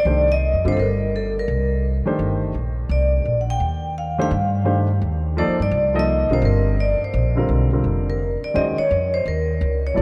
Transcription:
Already playing: vibraphone D5
0.05 upright bass C2, grand piano D#3 A3 D4 G4 C5
0.32 vibraphone D#5
0.53 upright bass F2
0.64 upright bass G2, grand piano D3 G3 C4 F4 G4, vibraphone C5
0.72 vibraphone A4
0.77 upright bass G1, vibraphone A#4
1.16 vibraphone A4
1.39 vibraphone A#4
1.48 upright bass C2
2.05 grand piano D#3 A3 D4 G4 C5, muted upright bass stroke
2.19 upright bass G1
2.54 upright bass A#1
2.89 upright bass C2, vibraphone D5
3.25 upright bass A#1
3.41 vibraphone F#5
3.50 vibraphone G5
3.60 upright bass D#2
3.98 vibraphone F5
4.18 grand piano D#3 A3 D4 G4 C5, vibraphone F5
4.31 upright bass G2
4.64 grand piano D#3 A3 D4 G4 C5
5.02 upright bass D#2
5.37 grand piano F3 A#3 D#4 A4 D5, vibraphone C5
5.48 upright bass F2
5.60 upright bass G2, vibraphone D5
5.71 upright bass C2
5.94 grand piano F3 A#3 D#4 A4 D#5
5.99 vibraphone D#5
6.30 upright bass B1, grand piano D3 G3 C4 F4 A#4, vibraphone C5
6.42 upright bass G1, vibraphone A#4
6.80 vibraphone D5
7.01 vibraphone C5, muted upright bass stroke
7.14 upright bass A#1
7.35 grand piano D3 G3 C4 F4 A#4
7.49 upright bass B1
7.72 grand piano D3 G3 C4 F4 A#4
7.84 upright bass F1
8.10 vibraphone A#4
8.43 vibraphone D5, muted upright bass stroke
8.54 upright bass D#2, grand piano D#3 G#3 C#4 F#4 C5, vibraphone D#5
8.78 vibraphone C#5, muted upright bass stroke
8.91 upright bass F2
9.14 vibraphone C5
9.25 upright bass D#2, vibraphone A#4
9.61 upright bass C#2
9.87 vibraphone C#5
9.94 upright bass A#1, grand piano F#3 B3 E4 A4 D5

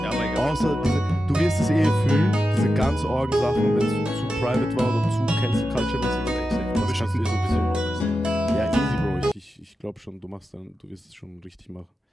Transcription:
Already playing: upright bass B1, nylon-string guitar B2 F#3 B3 D#4 F#4, cuban tres B4
0.11 nylon-string guitar B2 F#3 B3 D#4 F#4, cuban tres D#4, high conga
0.35 nylon-string guitar B3 D#4 F#4, cuban tres B4, high conga
0.60 nylon-string guitar B2 F#3 B3 D#4 F#4, high conga
0.85 upright bass F#2, nylon-string guitar B3 D#4 F#4, cuban tres F#4, high conga
1.09 muted nylon-string guitar stroke, high conga, low conga
1.34 nylon-string guitar B3 D#4 F#4, cuban tres D#4, high conga, low conga
1.59 upright bass G#2, nylon-string guitar B2 F#3 B3 D#4 F#4, high conga
1.83 cuban tres B4, high conga
2.08 nylon-string guitar D#3 G#3 B3 D#4 G#4, cuban tres B3, high conga
2.33 nylon-string guitar B3 D#4 G#4, cuban tres D#4, high conga
2.57 nylon-string guitar D#3 G#3 B3 D#4 G#4, high conga
2.81 upright bass D#2, nylon-string guitar B3 D#4 G#4, cuban tres B4, high conga
3.07 muted nylon-string guitar stroke, high conga
3.31 nylon-string guitar B3 D#4 G#4, cuban tres G#4, high conga
3.55 upright bass A1, nylon-string guitar D#3 G#3 B3 D#4 G#4, high conga
3.80 cuban tres A4, high conga
4.05 nylon-string guitar E3 A3 C#4 E4, cuban tres C#4, high conga
4.30 nylon-string guitar A3 C#4 E4, cuban tres A4, high conga
4.54 nylon-string guitar E3 A3 C#4 E4, high conga
4.78 upright bass A2, nylon-string guitar A3 C#4 E4, cuban tres E4, high conga
5.03 muted nylon-string guitar stroke, high conga, low conga
5.28 nylon-string guitar A3 C#4 E4, cuban tres C#4, high conga, low conga
5.52 upright bass B1, nylon-string guitar E3 A3 C#4 E4, high conga
5.77 cuban tres B4, high conga
6.02 nylon-string guitar B2 F#3 B3 D#4 F#4, cuban tres B3, high conga
6.26 nylon-string guitar B3 D#4 F#4, cuban tres D#4, high conga
6.51 nylon-string guitar B2 F#3 B3 D#4 F#4, high conga
6.75 upright bass F#2, nylon-string guitar B3 D#4 F#4, cuban tres B4, high conga
7.00 muted nylon-string guitar stroke, high conga
7.24 nylon-string guitar B3 D#4 F#4, cuban tres F#4, high conga
7.49 upright bass E2, nylon-string guitar B2 F#3 B3 D#4 F#4, high conga
7.75 cuban tres B4
7.99 nylon-string guitar B2 E3 G#3 C#4 E4, high conga
8.23 cuban tres E4, high conga
8.48 high conga
8.72 upright bass C#2, nylon-string guitar E3 G#3 C#4 E4, cuban tres B3, high conga
8.97 muted nylon-string guitar stroke, high conga, low conga
9.22 nylon-string guitar E3 G#3 B3 E4, cuban tres G#4, high conga

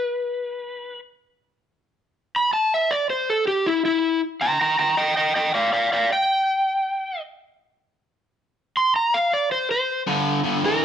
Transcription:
Already playing: electric slide guitar B4
2.36 electric slide guitar B5
2.53 electric slide guitar A5
2.74 electric slide guitar E5
2.91 electric slide guitar D5
3.10 electric slide guitar C5
3.30 electric slide guitar A4
3.48 electric slide guitar G4
3.66 electric slide guitar E4
3.85 electric slide guitar E4
4.41 electric slide guitar G5 A#5
4.61 electric slide guitar G5 A#5
4.79 electric slide guitar G5 A#5
4.97 electric slide guitar D#5 G5
5.17 electric slide guitar D#5 G5
5.36 electric slide guitar D#5 G5
5.54 electric slide guitar D5 F5
5.73 electric slide guitar D5 F5
5.93 electric slide guitar D5 F5
6.12 electric slide guitar G5
8.77 electric slide guitar C6
8.96 electric slide guitar A#5
9.14 electric slide guitar F5
9.33 electric slide guitar D5
9.52 electric slide guitar C5
9.71 electric slide guitar C5
10.07 overdriven electric guitar G2 D3
10.43 overdriven electric guitar G2 D3
10.64 overdriven electric guitar G2 E3, electric slide guitar A#4

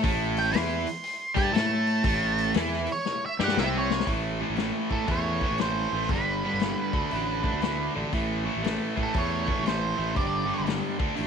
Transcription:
0.04 fingered electric bass A1, overdriven electric guitar A2 A3, kick, open hi-hat
0.37 lead electric guitar G5, open hi-hat
0.53 fingered electric bass E2, overdriven electric guitar E3 E4, lead electric guitar C6, snare, open hi-hat
0.87 open hi-hat
1.04 open hi-hat
1.35 fingered electric bass G2, overdriven electric guitar G3 G4, lead electric guitar A5, kick, open hi-hat
1.53 fingered electric bass A2, overdriven electric guitar A3 A4, lead electric guitar A5, snare, open hi-hat
1.87 open hi-hat
2.04 fingered electric bass A1, overdriven electric guitar A2 A3, kick, open hi-hat
2.38 open hi-hat
2.54 fingered electric bass E2, overdriven electric guitar E3 E4, snare, open hi-hat
2.73 snare
2.87 open hi-hat
2.92 lead electric guitar C#5
3.06 snare
3.26 lead electric guitar E5
3.39 fingered electric bass G2, overdriven electric guitar G3 G4, snare
3.44 lead electric guitar F#5
3.48 snare
3.57 fingered electric bass C2, overdriven electric guitar C3 C4, lead electric guitar E5, snare
3.79 lead electric guitar C#5
3.91 snare
4.00 snare
4.07 fingered electric bass A1, overdriven electric guitar A2 E3 A3, kick, open hi-hat
4.41 overdriven electric guitar A2 E3 A3
4.50 fingered electric bass A1
4.56 overdriven electric guitar A2 E3 A3, snare, open hi-hat
4.90 overdriven electric guitar A2 E3 A3, fingered electric bass A2, lead electric guitar A4, kick
5.08 fingered electric bass E2, overdriven electric guitar A2 E3 A3, lead electric guitar C#5, kick, open hi-hat
5.41 overdriven electric guitar A2 E3 A3, kick
5.51 fingered electric bass A1
5.58 overdriven electric guitar A2 E3 A3, lead electric guitar C5, snare, open hi-hat
5.93 fingered electric bass A1, overdriven electric guitar A2 E3 A3
6.02 snare
6.08 fingered electric bass G1, lead electric guitar B4, kick, open hi-hat
6.12 overdriven electric guitar G2 D3 G3
6.44 overdriven electric guitar G2 D3 G3
6.53 fingered electric bass G1
6.59 overdriven electric guitar G2 D3 G3, snare, open hi-hat
6.93 fingered electric bass D2, overdriven electric guitar D3 A3 D4, kick
7.11 fingered electric bass A1, overdriven electric guitar D3 A3 D4, open hi-hat
7.44 overdriven electric guitar D3 A3 D4, kick
7.54 fingered electric bass D2
7.61 overdriven electric guitar D3 A3 D4, snare, open hi-hat
7.95 fingered electric bass A1, overdriven electric guitar D3 A3 D4
8.13 fingered electric bass A1, overdriven electric guitar A2 E3 A3, kick, open hi-hat
8.46 overdriven electric guitar A2 E3 A3
8.57 fingered electric bass A1
8.63 overdriven electric guitar A2 E3 A3, snare, open hi-hat
8.96 overdriven electric guitar A2 E3 A3, fingered electric bass A2, kick
9.03 lead electric guitar A4
9.14 fingered electric bass E2, overdriven electric guitar A2 E3 A3, kick, open hi-hat
9.18 lead electric guitar C#5
9.46 overdriven electric guitar A2 E3 A3, kick
9.58 fingered electric bass A1
9.64 overdriven electric guitar A2 E3 A3, lead electric guitar C5, snare, open hi-hat
9.97 fingered electric bass A1, overdriven electric guitar A2 E3 A3
10.14 fingered electric bass G1, overdriven electric guitar G2 D3 G3, lead electric guitar D5, kick, open hi-hat
10.46 overdriven electric guitar G2 D3 G3
10.60 fingered electric bass G1
10.64 overdriven electric guitar G2 D3 G3, open hi-hat
10.68 snare
10.99 fingered electric bass D2, overdriven electric guitar D3 A3 D4, kick
11.16 fingered electric bass A1, overdriven electric guitar D3 A3 D4, open hi-hat

